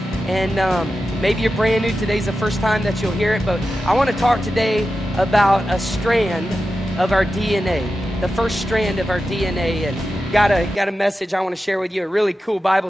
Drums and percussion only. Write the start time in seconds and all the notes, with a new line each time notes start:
0.13 kick, ride
0.50 kick, ride
0.71 snare, ride
1.08 kick, ride
1.30 kick, ride
1.67 ride
1.88 snare, ride
2.25 ride
2.46 kick, ride
2.82 kick, ride
3.04 snare, ride
3.40 kick, ride
3.62 kick, crash
3.98 ride
4.20 snare, ride
4.57 ride
4.78 kick, ride
5.14 kick, ride
5.36 snare, ride
5.72 kick, ride
5.93 kick, ride
6.30 ride
6.51 snare, ride
6.88 ride
7.09 kick, high tom
7.46 snare
7.67 mid tom
7.86 mid tom
8.03 kick
8.15 floor tom
8.24 kick, open hi-hat
8.61 open hi-hat
8.82 snare, open hi-hat
9.19 open hi-hat
9.40 kick, open hi-hat
9.76 open hi-hat
9.97 snare, open hi-hat
10.34 open hi-hat
10.55 kick, open hi-hat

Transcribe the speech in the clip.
And um, maybe you're brand new. Today's the first time that you'll hear it. But I want to talk today about a strand of our DNA, the first strand of our DNA. And got a, got a message I want to share with you, a really cool Bible